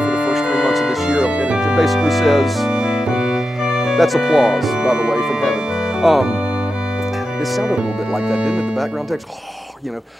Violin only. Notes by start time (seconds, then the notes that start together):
Already playing: F5
0.98 F5
1.24 E5
1.51 D5
2.54 D5
3.07 D5
3.58 D5
4.11 D5
4.64 D5
5.15 D5
6.20 D5
6.72 D5
7.25 D5
7.78 C#5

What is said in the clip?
for the first three months of this year, and it, basically says, "That's applause, by the way, from heaven." Um, this sounded a little bit like that, didn't it? The background text, oh, you know.